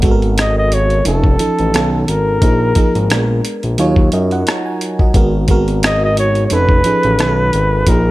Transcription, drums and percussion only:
0.02 kick, closed hi-hat
0.22 closed hi-hat
0.38 cross-stick, closed hi-hat
0.72 closed hi-hat
0.90 closed hi-hat
1.05 closed hi-hat
1.24 kick
1.39 closed hi-hat
1.59 closed hi-hat
1.74 cross-stick, closed hi-hat
2.08 closed hi-hat
2.42 kick, closed hi-hat
2.75 kick, closed hi-hat
2.95 closed hi-hat
3.10 cross-stick, closed hi-hat
3.45 closed hi-hat
3.63 closed hi-hat
3.78 closed hi-hat
3.96 kick
4.12 closed hi-hat
4.31 closed hi-hat
4.47 cross-stick, closed hi-hat
4.81 closed hi-hat
4.99 kick
5.14 kick, closed hi-hat
5.48 kick, closed hi-hat
5.68 closed hi-hat
5.83 cross-stick, closed hi-hat
6.17 closed hi-hat
6.35 closed hi-hat
6.50 closed hi-hat
6.69 kick
6.84 closed hi-hat
7.03 closed hi-hat
7.19 cross-stick, closed hi-hat
7.53 closed hi-hat
7.87 kick, closed hi-hat

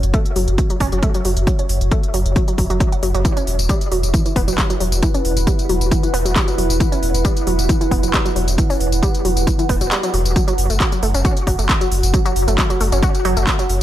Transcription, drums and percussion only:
0.03 closed hi-hat
0.14 kick, closed hi-hat
0.26 closed hi-hat
0.36 open hi-hat
0.48 closed hi-hat
0.58 kick, closed hi-hat
0.70 closed hi-hat
0.80 kick, open hi-hat
0.92 closed hi-hat
1.03 kick, closed hi-hat
1.14 closed hi-hat
1.25 open hi-hat
1.37 closed hi-hat
1.47 kick, closed hi-hat
1.59 closed hi-hat
1.69 open hi-hat
1.81 closed hi-hat
1.91 kick, closed hi-hat
2.03 closed hi-hat
2.14 open hi-hat
2.26 closed hi-hat
2.36 kick, closed hi-hat
2.48 closed hi-hat
2.58 kick, open hi-hat
2.70 closed hi-hat
2.80 kick, closed hi-hat
2.92 closed hi-hat
3.03 open hi-hat
3.15 closed hi-hat
3.25 kick, closed hi-hat, tambourine
3.37 closed hi-hat, tambourine
3.47 open hi-hat
3.59 closed hi-hat, tambourine
3.69 kick, closed hi-hat, tambourine
3.81 closed hi-hat, tambourine
3.92 open hi-hat
4.03 closed hi-hat, tambourine
4.14 kick, closed hi-hat, tambourine
4.26 closed hi-hat, tambourine
4.36 kick, open hi-hat
4.48 closed hi-hat, tambourine
4.58 kick, clap, closed hi-hat, tambourine
4.70 closed hi-hat, tambourine
4.80 open hi-hat
4.92 closed hi-hat, tambourine
5.03 kick, closed hi-hat, tambourine
5.14 closed hi-hat, tambourine
5.25 open hi-hat
5.37 closed hi-hat, tambourine
5.47 kick, closed hi-hat, tambourine
5.59 closed hi-hat, tambourine
5.69 open hi-hat
5.81 closed hi-hat, tambourine
5.91 kick, closed hi-hat, tambourine
6.03 closed hi-hat, tambourine
6.14 open hi-hat
6.26 closed hi-hat, tambourine
6.36 kick, clap, closed hi-hat, tambourine
6.48 closed hi-hat, tambourine
6.58 open hi-hat
6.70 closed hi-hat, tambourine
6.80 kick, closed hi-hat, tambourine
6.92 closed hi-hat, tambourine
7.03 open hi-hat
7.14 closed hi-hat, tambourine
7.25 kick, closed hi-hat, tambourine
7.37 closed hi-hat, tambourine
7.47 open hi-hat
7.59 closed hi-hat, tambourine
7.69 kick, closed hi-hat, tambourine
7.81 closed hi-hat, tambourine
7.91 kick, open hi-hat
8.03 closed hi-hat, tambourine
8.14 kick, clap, closed hi-hat, tambourine
8.26 closed hi-hat, tambourine
8.36 open hi-hat
8.48 closed hi-hat, tambourine
8.58 kick, closed hi-hat, tambourine
8.70 open hi-hat, tambourine
8.80 open hi-hat
8.92 closed hi-hat, tambourine
9.03 kick, closed hi-hat, tambourine
9.15 closed hi-hat, tambourine
9.25 open hi-hat
9.37 closed hi-hat, tambourine
9.47 kick, closed hi-hat, tambourine
9.59 closed hi-hat, tambourine
9.69 kick, open hi-hat
9.81 closed hi-hat, tambourine
9.92 clap, closed hi-hat, tambourine
10.03 closed hi-hat, tambourine
10.14 open hi-hat
10.26 closed hi-hat, tambourine
10.36 kick, closed hi-hat, tambourine
10.48 closed hi-hat, tambourine
10.58 open hi-hat
10.70 closed hi-hat, tambourine
10.80 kick, clap, closed hi-hat, tambourine
10.92 closed hi-hat, tambourine
11.03 open hi-hat
11.14 closed hi-hat, tambourine
11.25 kick, closed hi-hat, tambourine
11.37 closed hi-hat, tambourine
11.47 kick, open hi-hat
11.59 closed hi-hat, tambourine
11.69 kick, clap, closed hi-hat, tambourine
11.81 closed hi-hat, tambourine
11.92 open hi-hat
12.03 closed hi-hat, tambourine
12.14 kick, closed hi-hat, tambourine
12.26 closed hi-hat, tambourine
12.36 open hi-hat
12.48 closed hi-hat, tambourine
12.58 kick, clap, closed hi-hat, tambourine
12.70 closed hi-hat, tambourine
12.81 open hi-hat
12.92 closed hi-hat, tambourine
13.03 kick, closed hi-hat, tambourine
13.15 closed hi-hat, tambourine
13.25 open hi-hat
13.37 closed hi-hat, tambourine
13.47 kick, clap, closed hi-hat, tambourine
13.59 closed hi-hat, tambourine
13.69 open hi-hat

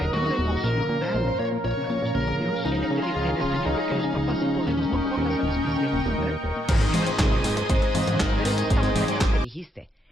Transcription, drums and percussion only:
6.69 kick, closed hi-hat, crash
6.81 snare, closed hi-hat
6.94 open hi-hat, high tom
7.07 closed hi-hat
7.19 kick, snare, clap, closed hi-hat
7.44 open hi-hat
7.57 closed hi-hat
7.70 kick, closed hi-hat
7.82 closed hi-hat
7.95 open hi-hat, high tom
8.07 closed hi-hat, high tom
8.20 kick, snare, clap, closed hi-hat
8.45 open hi-hat
8.58 closed hi-hat
8.70 kick, closed hi-hat
8.83 snare, closed hi-hat
8.96 open hi-hat, high tom
9.08 closed hi-hat
9.21 kick, snare, clap, closed hi-hat

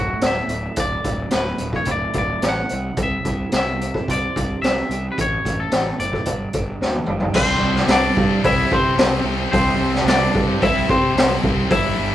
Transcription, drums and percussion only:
0.21 snare, closed hi-hat
0.49 closed hi-hat
0.76 kick, closed hi-hat
1.04 kick, closed hi-hat
1.31 snare, closed hi-hat
1.58 closed hi-hat
1.73 kick
1.85 kick, closed hi-hat
2.13 kick, closed hi-hat
2.42 snare, closed hi-hat
2.69 closed hi-hat
2.97 kick, closed hi-hat
3.25 kick, closed hi-hat
3.52 snare, closed hi-hat
3.81 closed hi-hat
3.94 kick
4.08 kick, closed hi-hat
4.36 kick, closed hi-hat
4.64 snare, closed hi-hat
4.91 closed hi-hat
5.18 kick, closed hi-hat
5.45 kick, closed hi-hat
5.71 snare, closed hi-hat
6.00 closed hi-hat
6.13 kick
6.25 kick, closed hi-hat
6.53 kick, closed hi-hat
6.82 snare
6.94 high tom
7.06 mid tom
7.20 floor tom
7.34 kick, crash
7.76 snare
7.88 snare, open hi-hat
8.17 kick
8.44 kick, open hi-hat
8.71 kick
8.98 snare, open hi-hat
9.53 kick, open hi-hat
9.95 snare
10.07 snare, open hi-hat
10.35 kick
10.62 kick, open hi-hat
10.89 kick
11.17 snare, open hi-hat
11.44 kick
11.71 kick, open hi-hat

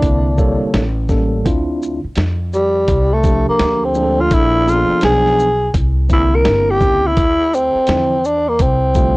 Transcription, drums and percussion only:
0.02 kick, closed hi-hat
0.38 kick, shaker
0.74 snare, closed hi-hat
1.09 kick, snare, shaker
1.46 kick, closed hi-hat
1.83 shaker
2.16 snare, closed hi-hat
2.53 shaker
2.88 kick, closed hi-hat
3.24 kick, closed hi-hat, shaker
3.59 snare, closed hi-hat
3.95 shaker
4.31 kick, closed hi-hat
4.68 shaker
5.01 snare, closed hi-hat
5.26 snare
5.39 shaker
5.74 kick, closed hi-hat
6.10 kick, closed hi-hat, shaker
6.45 snare, closed hi-hat
6.80 kick, snare, shaker
7.17 kick, closed hi-hat
7.54 shaker
7.87 snare, closed hi-hat
8.25 shaker
8.59 kick, closed hi-hat
8.95 kick, closed hi-hat, shaker

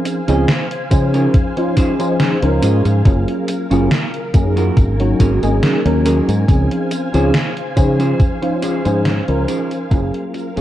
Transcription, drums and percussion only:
0.05 closed hi-hat, tambourine
0.28 closed hi-hat, tambourine
0.48 snare, closed hi-hat, tambourine
0.71 closed hi-hat
0.91 kick, closed hi-hat, tambourine
1.14 closed hi-hat, tambourine
1.34 kick, closed hi-hat, tambourine
1.57 closed hi-hat
1.77 kick, closed hi-hat, tambourine
2.00 closed hi-hat, tambourine
2.20 snare, closed hi-hat, tambourine
2.42 closed hi-hat
2.63 closed hi-hat, tambourine
2.85 closed hi-hat, tambourine
3.05 kick, closed hi-hat, tambourine
3.28 closed hi-hat
3.48 closed hi-hat, tambourine
3.71 closed hi-hat, tambourine
3.91 snare, closed hi-hat, tambourine
4.14 closed hi-hat
4.34 kick, closed hi-hat, tambourine
4.57 closed hi-hat, tambourine
4.77 kick, closed hi-hat, tambourine
5.00 closed hi-hat
5.20 kick, closed hi-hat, tambourine
5.43 closed hi-hat, tambourine
5.63 snare, closed hi-hat, tambourine
5.86 closed hi-hat
6.06 closed hi-hat, tambourine
6.29 closed hi-hat, tambourine
6.48 kick, closed hi-hat, tambourine
6.71 closed hi-hat
6.91 closed hi-hat, tambourine
7.14 closed hi-hat, tambourine
7.34 snare, closed hi-hat, tambourine
7.57 closed hi-hat
7.77 kick, closed hi-hat, tambourine
8.00 closed hi-hat, tambourine
8.20 kick, closed hi-hat, tambourine
8.43 closed hi-hat
8.63 closed hi-hat, tambourine
8.85 closed hi-hat, tambourine
9.05 snare, closed hi-hat, tambourine
9.28 closed hi-hat
9.48 closed hi-hat, tambourine
9.71 closed hi-hat, tambourine
9.91 kick, closed hi-hat, tambourine
10.14 closed hi-hat
10.34 closed hi-hat, tambourine
10.57 closed hi-hat, tambourine

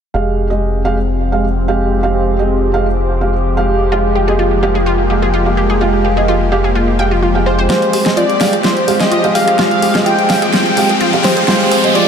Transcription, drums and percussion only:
7.70 snare, closed hi-hat
7.82 closed hi-hat
7.93 open hi-hat
8.06 snare, closed hi-hat
8.17 closed hi-hat
8.30 closed hi-hat
8.41 snare, open hi-hat
8.53 closed hi-hat
8.64 snare, closed hi-hat
8.77 closed hi-hat
8.88 open hi-hat
9.00 snare, closed hi-hat
9.12 closed hi-hat
9.24 closed hi-hat
9.35 open hi-hat
9.48 closed hi-hat
9.59 snare, closed hi-hat
9.71 closed hi-hat
9.82 open hi-hat
9.95 snare, closed hi-hat
10.06 closed hi-hat
10.19 closed hi-hat
10.30 snare, open hi-hat
10.42 closed hi-hat
10.53 snare, closed hi-hat
10.66 closed hi-hat
10.77 open hi-hat
10.89 closed hi-hat
11.01 closed hi-hat
11.13 closed hi-hat
11.24 snare, open hi-hat
11.37 closed hi-hat
11.48 snare, closed hi-hat
11.60 closed hi-hat
11.71 open hi-hat
11.84 closed hi-hat
11.95 closed hi-hat

